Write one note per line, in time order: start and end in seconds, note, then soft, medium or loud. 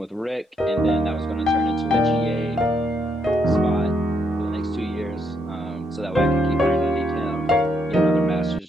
0.58 1.89 G4 soft
0.58 1.89 A#4 soft
0.58 1.44 D#5 medium
0.77 3.47 D#2 soft
0.77 3.47 D#3 soft
0.84 3.50 A#3 soft
0.84 2.56 F5 soft
1.46 1.89 G5 medium
1.91 3.49 A#2 soft
1.91 2.59 A#4 medium
1.91 2.59 D5 medium
1.91 2.55 G5 medium
1.95 3.50 D#4 soft
2.57 3.45 A#4 soft
2.57 3.45 D5 soft
2.57 3.27 F5 medium
3.24 3.53 F#4 soft
3.24 4.56 G#4 soft
3.24 4.55 D#5 medium
3.44 6.14 E2 medium
3.44 6.15 D#3 soft
3.51 6.17 G#3 soft
3.51 6.19 F#4 medium
6.15 8.59 D#2 soft
6.15 7.92 D#3 soft
6.15 8.59 G3 soft
6.15 8.59 C#4 soft
6.15 6.60 F4 medium
6.15 6.60 G4 medium
6.15 6.57 C5 medium
6.60 7.91 F4 medium
6.60 7.90 G4 medium
6.60 7.45 C#5 medium
7.49 7.94 A#4 medium
7.49 8.59 C#5 medium
7.49 7.59 F5 medium
7.94 8.59 D#3 soft
7.94 8.59 F3 soft
7.94 8.59 A#3 soft
7.94 8.59 D#4 soft
7.94 8.59 G4 medium
7.94 8.59 A#4 medium
7.94 8.59 D#5 medium